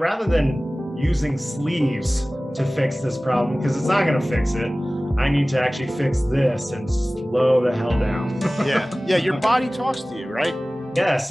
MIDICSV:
0, 0, Header, 1, 5, 480
1, 0, Start_track
1, 0, Key_signature, 0, "minor"
1, 0, Tempo, 1016949
1, 129, Time_signature, 4, 2, 24, 8
1, 5223, End_track
2, 0, Start_track
2, 0, Title_t, "Nylon-string guitar"
2, 0, Program_c, 0, 24
2, 129, Note_on_c, 0, 57, 79
2, 370, Note_on_c, 0, 67, 58
2, 846, Note_off_c, 0, 67, 0
2, 848, Note_on_c, 0, 60, 58
2, 852, Note_on_c, 0, 67, 57
2, 854, Note_on_c, 0, 71, 63
2, 1089, Note_off_c, 0, 60, 0
2, 1091, Note_on_c, 0, 60, 65
2, 1568, Note_off_c, 0, 57, 0
2, 1570, Note_on_c, 0, 56, 76
2, 1618, Note_off_c, 0, 60, 0
2, 1618, Note_off_c, 0, 67, 0
2, 1620, Note_off_c, 0, 71, 0
2, 1811, Note_on_c, 0, 60, 60
2, 1815, Note_on_c, 0, 66, 60
2, 1817, Note_on_c, 0, 70, 68
2, 2049, Note_off_c, 0, 56, 0
2, 2051, Note_on_c, 0, 55, 77
2, 2098, Note_off_c, 0, 60, 0
2, 2100, Note_off_c, 0, 66, 0
2, 2101, Note_off_c, 0, 70, 0
2, 2291, Note_on_c, 0, 65, 61
2, 2768, Note_off_c, 0, 65, 0
2, 2771, Note_on_c, 0, 59, 59
2, 2774, Note_on_c, 0, 65, 60
2, 2777, Note_on_c, 0, 69, 65
2, 3009, Note_off_c, 0, 59, 0
2, 3011, Note_on_c, 0, 59, 66
2, 3489, Note_off_c, 0, 69, 0
2, 3490, Note_on_c, 0, 69, 64
2, 3728, Note_off_c, 0, 55, 0
2, 3730, Note_on_c, 0, 57, 79
2, 3779, Note_off_c, 0, 65, 0
2, 3968, Note_off_c, 0, 57, 0
2, 3970, Note_on_c, 0, 57, 77
2, 3985, Note_off_c, 0, 59, 0
2, 4450, Note_on_c, 0, 60, 61
2, 4454, Note_on_c, 0, 67, 59
2, 4455, Note_off_c, 0, 69, 0
2, 4457, Note_on_c, 0, 71, 64
2, 4927, Note_off_c, 0, 60, 0
2, 4929, Note_on_c, 0, 60, 70
2, 5223, Note_off_c, 0, 57, 0
2, 5223, Note_off_c, 0, 60, 0
2, 5223, Note_off_c, 0, 67, 0
2, 5223, Note_off_c, 0, 71, 0
2, 5223, End_track
3, 0, Start_track
3, 0, Title_t, "Tine electric piano"
3, 0, Program_c, 1, 4
3, 125, Note_on_c, 1, 52, 76
3, 128, Note_on_c, 1, 57, 72
3, 133, Note_on_c, 1, 59, 69
3, 136, Note_on_c, 1, 60, 69
3, 140, Note_on_c, 1, 67, 84
3, 226, Control_c, 1, 64, 127
3, 780, Note_off_c, 1, 52, 0
3, 781, Note_off_c, 1, 57, 0
3, 784, Note_off_c, 1, 59, 0
3, 785, Note_off_c, 1, 60, 0
3, 787, Note_off_c, 1, 67, 0
3, 1094, Note_on_c, 1, 74, 58
3, 1206, Note_off_c, 1, 74, 0
3, 1216, Note_on_c, 1, 76, 67
3, 1218, Note_on_c, 1, 67, 52
3, 1327, Note_off_c, 1, 76, 0
3, 1328, Note_off_c, 1, 67, 0
3, 1336, Note_on_c, 1, 74, 65
3, 1446, Note_off_c, 1, 74, 0
3, 1455, Note_on_c, 1, 72, 59
3, 1458, Note_on_c, 1, 64, 51
3, 1567, Note_on_c, 1, 51, 84
3, 1571, Note_on_c, 1, 56, 73
3, 1575, Note_on_c, 1, 58, 73
3, 1576, Control_c, 1, 64, 0
3, 1579, Note_on_c, 1, 60, 70
3, 1582, Note_on_c, 1, 66, 91
3, 1665, Control_c, 1, 64, 127
3, 1680, Note_off_c, 1, 72, 0
3, 1682, Note_off_c, 1, 64, 0
3, 1760, Note_off_c, 1, 51, 0
3, 1762, Note_off_c, 1, 56, 0
3, 1764, Note_off_c, 1, 58, 0
3, 1766, Note_off_c, 1, 60, 0
3, 1767, Note_off_c, 1, 66, 0
3, 1806, Note_on_c, 1, 51, 84
3, 1810, Note_on_c, 1, 56, 75
3, 1814, Note_on_c, 1, 58, 69
3, 1818, Note_on_c, 1, 60, 72
3, 1821, Note_on_c, 1, 65, 85
3, 1971, Note_off_c, 1, 51, 0
3, 1973, Note_off_c, 1, 56, 0
3, 1975, Note_off_c, 1, 58, 0
3, 1976, Note_off_c, 1, 60, 0
3, 1978, Note_off_c, 1, 65, 0
3, 2048, Note_on_c, 1, 50, 81
3, 2052, Note_on_c, 1, 55, 72
3, 2055, Control_c, 1, 64, 0
3, 2055, Note_on_c, 1, 57, 73
3, 2060, Note_on_c, 1, 59, 73
3, 2063, Note_on_c, 1, 65, 86
3, 2128, Control_c, 1, 64, 127
3, 2701, Note_off_c, 1, 50, 0
3, 2703, Note_off_c, 1, 55, 0
3, 2705, Note_off_c, 1, 57, 0
3, 2707, Note_off_c, 1, 59, 0
3, 2709, Note_off_c, 1, 65, 0
3, 3255, Note_on_c, 1, 65, 56
3, 3258, Note_on_c, 1, 57, 50
3, 3366, Note_off_c, 1, 65, 0
3, 3368, Note_off_c, 1, 57, 0
3, 3375, Note_on_c, 1, 69, 65
3, 3486, Note_off_c, 1, 69, 0
3, 3495, Note_on_c, 1, 67, 67
3, 3498, Note_on_c, 1, 59, 54
3, 3606, Note_off_c, 1, 67, 0
3, 3608, Note_off_c, 1, 59, 0
3, 3616, Note_on_c, 1, 65, 58
3, 3619, Note_on_c, 1, 57, 48
3, 3728, Note_on_c, 1, 48, 88
3, 3730, Note_off_c, 1, 57, 0
3, 3731, Note_on_c, 1, 55, 75
3, 3734, Control_c, 1, 64, 0
3, 3735, Note_on_c, 1, 57, 76
3, 3739, Note_on_c, 1, 59, 81
3, 3743, Note_on_c, 1, 64, 92
3, 3817, Control_c, 1, 64, 127
3, 3840, Note_off_c, 1, 65, 0
3, 3920, Note_off_c, 1, 48, 0
3, 3922, Note_off_c, 1, 55, 0
3, 3924, Note_off_c, 1, 57, 0
3, 3926, Note_off_c, 1, 59, 0
3, 3928, Note_off_c, 1, 64, 0
3, 3972, Note_on_c, 1, 74, 108
3, 3975, Control_c, 1, 64, 0
3, 4071, Control_c, 1, 64, 127
3, 4213, Note_on_c, 1, 55, 53
3, 4215, Note_on_c, 1, 59, 52
3, 4218, Note_on_c, 1, 60, 62
3, 4432, Note_off_c, 1, 74, 0
3, 4450, Note_on_c, 1, 72, 96
3, 4530, Note_off_c, 1, 55, 0
3, 4531, Note_off_c, 1, 59, 0
3, 4533, Note_off_c, 1, 60, 0
3, 4929, Note_on_c, 1, 69, 92
3, 4944, Note_off_c, 1, 72, 0
3, 5223, Note_off_c, 1, 69, 0
3, 5223, End_track
4, 0, Start_track
4, 0, Title_t, "Analog synth pad"
4, 0, Program_c, 2, 89
4, 128, Note_on_c, 2, 45, 71
4, 128, Note_on_c, 2, 48, 66
4, 128, Note_on_c, 2, 55, 65
4, 129, Note_on_c, 2, 71, 77
4, 1554, Note_off_c, 2, 45, 0
4, 1554, Note_off_c, 2, 55, 0
4, 1554, Note_off_c, 2, 71, 0
4, 1569, Note_on_c, 2, 54, 65
4, 1570, Note_on_c, 2, 70, 78
4, 1571, Note_on_c, 2, 44, 72
4, 2029, Note_off_c, 2, 48, 0
4, 2044, Note_off_c, 2, 54, 0
4, 2044, Note_off_c, 2, 70, 0
4, 2045, Note_off_c, 2, 44, 0
4, 2052, Note_on_c, 2, 43, 70
4, 2052, Note_on_c, 2, 69, 78
4, 2053, Note_on_c, 2, 53, 64
4, 2053, Note_on_c, 2, 59, 66
4, 3714, Note_off_c, 2, 43, 0
4, 3714, Note_off_c, 2, 53, 0
4, 3714, Note_off_c, 2, 59, 0
4, 3714, Note_off_c, 2, 69, 0
4, 3732, Note_on_c, 2, 55, 64
4, 3733, Note_on_c, 2, 45, 70
4, 3733, Note_on_c, 2, 48, 64
4, 3733, Note_on_c, 2, 71, 74
4, 3968, Note_off_c, 2, 45, 0
4, 3968, Note_off_c, 2, 48, 0
4, 3968, Note_off_c, 2, 55, 0
4, 3969, Note_off_c, 2, 71, 0
4, 3972, Note_on_c, 2, 57, 69
4, 3972, Note_on_c, 2, 67, 81
4, 3974, Note_on_c, 2, 48, 66
4, 5223, Note_off_c, 2, 48, 0
4, 5223, Note_off_c, 2, 57, 0
4, 5223, Note_off_c, 2, 67, 0
4, 5223, End_track
5, 0, Start_track
5, 0, Title_t, "Drums"
5, 129, Note_on_c, 9, 36, 97
5, 176, Note_off_c, 9, 36, 0
5, 489, Note_on_c, 9, 36, 84
5, 536, Note_off_c, 9, 36, 0
5, 611, Note_on_c, 9, 26, 95
5, 659, Note_off_c, 9, 26, 0
5, 969, Note_on_c, 9, 36, 82
5, 1017, Note_off_c, 9, 36, 0
5, 1572, Note_on_c, 9, 26, 99
5, 1619, Note_off_c, 9, 26, 0
5, 2049, Note_on_c, 9, 42, 65
5, 2050, Note_on_c, 9, 36, 97
5, 2096, Note_off_c, 9, 42, 0
5, 2097, Note_off_c, 9, 36, 0
5, 2287, Note_on_c, 9, 42, 58
5, 2335, Note_off_c, 9, 42, 0
5, 2410, Note_on_c, 9, 36, 91
5, 2457, Note_off_c, 9, 36, 0
5, 2528, Note_on_c, 9, 42, 72
5, 2534, Note_on_c, 9, 26, 105
5, 2575, Note_off_c, 9, 42, 0
5, 2581, Note_off_c, 9, 26, 0
5, 2890, Note_on_c, 9, 36, 84
5, 2938, Note_off_c, 9, 36, 0
5, 3009, Note_on_c, 9, 42, 71
5, 3057, Note_off_c, 9, 42, 0
5, 3250, Note_on_c, 9, 36, 79
5, 3252, Note_on_c, 9, 42, 66
5, 3297, Note_off_c, 9, 36, 0
5, 3300, Note_off_c, 9, 42, 0
5, 3489, Note_on_c, 9, 42, 66
5, 3492, Note_on_c, 9, 26, 105
5, 3537, Note_off_c, 9, 42, 0
5, 3539, Note_off_c, 9, 26, 0
5, 3730, Note_on_c, 9, 36, 102
5, 3732, Note_on_c, 9, 42, 58
5, 3777, Note_off_c, 9, 36, 0
5, 3780, Note_off_c, 9, 42, 0
5, 3970, Note_on_c, 9, 42, 62
5, 3970, Note_on_c, 9, 49, 88
5, 4017, Note_off_c, 9, 42, 0
5, 4017, Note_off_c, 9, 49, 0
5, 4208, Note_on_c, 9, 42, 60
5, 4255, Note_off_c, 9, 42, 0
5, 4447, Note_on_c, 9, 42, 72
5, 4454, Note_on_c, 9, 26, 102
5, 4495, Note_off_c, 9, 42, 0
5, 4501, Note_off_c, 9, 26, 0
5, 4691, Note_on_c, 9, 42, 70
5, 4738, Note_off_c, 9, 42, 0
5, 4930, Note_on_c, 9, 42, 71
5, 4977, Note_off_c, 9, 42, 0
5, 5171, Note_on_c, 9, 42, 64
5, 5219, Note_off_c, 9, 42, 0
5, 5223, End_track
0, 0, End_of_file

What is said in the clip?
rather than using sleeves to fix this problem, because it's not going to fix it. I need to actually fix this and slow the hell down. yeah. Yeah. Your body talks to you, right? Yes,